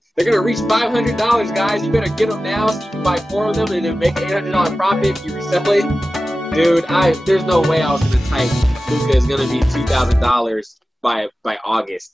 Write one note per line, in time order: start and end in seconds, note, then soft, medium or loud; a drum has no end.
0.19 0.54 D3 medium
0.19 0.54 A3 medium
0.19 0.54 C#4 medium
0.19 3.88 E4 medium
0.19 0.55 E4 medium
0.19 1.92 B4 medium
0.19 1.92 C#5 medium
0.19 1.92 A5 medium
0.19 kick medium
0.19 closed hi-hat medium
0.32 closed hi-hat medium
0.57 0.78 D3 medium
0.57 0.78 A3 medium
0.57 0.78 C#4 medium
0.57 0.78 E4 medium
0.57 high conga medium
0.70 kick loud
0.70 closed hi-hat medium
0.94 1.15 D3 medium
0.94 1.15 A3 medium
0.94 1.15 C#4 medium
0.94 1.15 A4 loud
1.06 closed hi-hat medium
1.06 low conga medium
1.18 kick loud
1.18 closed hi-hat medium
1.31 1.78 D3 medium
1.31 1.78 A3 medium
1.31 1.79 C#4 medium
1.31 1.79 E4 medium
1.31 closed hi-hat soft
1.31 high conga medium
1.56 closed hi-hat medium
1.68 kick loud
1.68 closed hi-hat medium
1.81 1.92 D3 medium
1.81 1.92 A3 medium
1.81 1.92 C#4 medium
1.81 1.92 E4 medium
1.94 3.90 D5 medium
1.94 3.90 G5 medium
1.94 high conga medium
1.94 low conga medium
2.06 closed hi-hat medium
2.06 low conga medium
2.18 2.53 D3 medium
2.18 2.53 G3 medium
2.18 2.53 B3 medium
2.18 2.53 E4 medium
2.18 kick loud
2.18 closed hi-hat medium
2.30 closed hi-hat medium
2.56 2.76 D3 medium
2.56 2.76 G3 medium
2.56 2.77 B3 medium
2.56 2.77 E4 medium
2.56 high conga medium
2.68 kick loud
2.68 closed hi-hat medium
2.81 closed hi-hat soft
2.92 3.13 D3 medium
2.92 3.13 G3 medium
2.92 3.14 B3 medium
2.92 3.14 G4 loud
2.92 kick medium
3.05 closed hi-hat medium
3.05 low conga medium
3.17 kick loud
3.17 closed hi-hat medium
3.29 3.77 D3 medium
3.29 3.77 G3 medium
3.29 3.77 B3 medium
3.29 3.77 E4 medium
3.29 closed hi-hat soft
3.29 high conga medium
3.54 closed hi-hat medium
3.54 low conga medium
3.67 kick loud
3.67 closed hi-hat medium
3.80 3.91 D3 medium
3.80 3.91 G3 medium
3.80 3.91 B3 medium
3.80 3.91 E4 medium
3.92 8.09 F#5 medium
3.92 8.10 C#6 medium
3.92 high conga medium
4.05 closed hi-hat soft
4.05 low conga medium
4.16 4.51 D3 medium
4.16 4.51 A3 medium
4.16 4.35 D4 loud
4.16 4.35 F#4 medium
4.16 4.51 F#4 medium
4.16 4.36 C#5 loud
4.16 4.51 C#5 medium
4.16 kick loud
4.16 closed hi-hat medium
4.28 closed hi-hat soft
4.54 4.75 D3 medium
4.54 4.75 A3 medium
4.54 4.75 C#4 medium
4.54 4.72 D4 medium
4.54 4.73 F#4 medium
4.54 4.75 F#4 medium
4.54 4.73 C#5 medium
4.54 high conga medium
4.65 kick loud
4.65 closed hi-hat medium
4.91 5.12 D3 medium
4.91 5.12 A3 medium
4.91 5.12 C#4 medium
4.91 5.03 D4 medium
4.91 5.04 F#4 medium
4.91 5.12 B4 loud
4.91 5.04 C#5 medium
5.04 closed hi-hat medium
5.04 low conga medium
5.15 muted clean electric guitar stroke soft
5.15 kick loud
5.15 closed hi-hat medium
5.28 5.75 D3 medium
5.28 5.75 A3 medium
5.28 5.76 F#4 medium
5.28 closed hi-hat soft
5.28 high conga medium
5.52 muted clean electric guitar stroke soft
5.52 closed hi-hat medium
5.65 5.84 D4 medium
5.65 5.84 F#4 medium
5.65 5.84 C#5 medium
5.65 kick loud
5.65 closed hi-hat medium
5.78 5.91 D3 medium
5.78 5.91 A3 medium
5.78 5.91 C#4 medium
5.78 5.91 F#4 medium
5.90 high conga loud
5.90 low conga medium
6.02 muted clean electric guitar stroke soft
6.02 closed hi-hat soft
6.02 low conga medium
6.14 6.49 D3 medium
6.14 6.50 A3 medium
6.14 6.34 D4 loud
6.14 6.34 F#4 medium
6.14 6.50 F#4 medium
6.14 6.50 C#5 medium
6.14 6.34 E5 loud
6.14 kick loud
6.14 closed hi-hat medium
6.27 closed hi-hat medium
6.52 6.73 D3 medium
6.52 6.73 A3 medium
6.52 6.73 C#4 medium
6.52 6.71 D4 medium
6.52 6.71 F#4 medium
6.52 6.74 F#4 medium
6.52 6.71 D5 medium
6.52 high conga medium
6.65 kick loud
6.65 closed hi-hat medium
6.77 closed hi-hat soft
6.89 7.10 D3 medium
6.89 7.10 A3 medium
6.89 7.11 C#4 medium
6.89 7.02 D4 medium
6.89 7.02 F#4 medium
6.89 7.11 B4 loud
6.89 7.02 C#5 medium
6.89 kick medium
7.02 closed hi-hat medium
7.02 low conga medium
7.14 muted clean electric guitar stroke soft
7.14 closed hi-hat medium
7.14 reverse cymbal medium
7.26 7.73 D3 medium
7.26 7.74 A3 medium
7.26 7.74 F#4 medium
7.26 7.74 C#5 medium
7.26 closed hi-hat soft
7.26 high conga medium
7.51 muted clean electric guitar stroke soft
7.51 closed hi-hat medium
7.51 low conga medium
7.63 7.82 D4 medium
7.63 7.83 F#4 medium
7.63 7.83 C#5 medium
7.63 closed hi-hat medium
7.63 high tom medium
7.76 7.89 D3 medium
7.76 7.89 A3 medium
7.76 7.89 C#4 medium
7.76 7.90 F#4 loud
7.76 high tom medium
7.88 high conga medium
8.01 muted clean electric guitar stroke soft
8.01 closed hi-hat soft
8.01 mid tom medium
8.01 low conga medium
8.13 8.33 B1 medium
8.13 8.48 D3 medium
8.13 8.48 A3 medium
8.13 8.48 C#4 medium
8.13 10.31 E4 medium
8.13 8.48 E4 medium
8.13 9.85 A5 medium
8.13 9.85 C#6 medium
8.13 kick loud
8.13 closed hi-hat medium
8.13 crash loud
8.26 closed hi-hat medium
8.38 8.48 B2 medium
8.38 8.51 D4 medium
8.38 8.51 E4 medium
8.38 8.51 A4 medium
8.38 8.51 C#5 loud
8.38 open hi-hat loud
8.38 high conga medium
8.50 8.60 B2 loud
8.50 8.71 D3 medium
8.50 8.71 A3 medium
8.50 8.72 C#4 medium
8.50 8.72 E4 medium
8.50 low conga medium
8.63 8.72 B1 medium
8.63 muted clean electric guitar stroke soft
8.63 kick loud
8.63 snare loud
8.75 muted clean electric guitar stroke medium
8.75 open hi-hat medium
8.87 8.97 B2 medium
8.87 9.08 D3 medium
8.87 9.08 A3 medium
8.87 9.09 C#4 medium
8.87 9.09 A4 loud
8.87 muted clean electric guitar stroke loud
8.87 open hi-hat loud
9.00 9.10 B2 medium
9.00 muted clean electric guitar stroke soft
9.00 closed hi-hat medium
9.12 9.23 B1 medium
9.12 kick loud
9.12 closed hi-hat medium
9.24 9.71 D3 medium
9.24 9.72 A3 medium
9.24 9.72 E4 medium
9.24 closed hi-hat medium
9.24 low conga medium
9.37 9.47 B2 medium
9.37 open hi-hat loud
9.37 high conga medium
9.50 9.59 B2 loud
9.50 closed hi-hat medium
9.62 9.81 B1 loud
9.62 kick loud
9.62 snare loud
9.62 closed hi-hat medium
9.74 9.85 D3 medium
9.74 9.86 A3 medium
9.74 9.86 C#4 medium
9.74 9.87 D4 medium
9.74 9.85 E4 medium
9.74 9.86 E4 loud
9.74 9.86 A4 medium
9.74 9.87 C#5 medium
9.86 9.96 E1 loud
9.86 10.26 E4 medium
9.86 10.27 G4 medium
9.86 10.27 D5 medium
9.86 10.31 G5 medium
9.86 open hi-hat loud
9.99 10.09 E1 medium
9.99 closed hi-hat soft
10.11 10.31 E2 loud
10.11 10.31 D3 medium
10.11 10.31 G3 medium
10.11 10.31 B3 medium
10.11 10.31 E4 medium
10.11 kick loud
10.11 closed hi-hat medium
10.24 closed hi-hat medium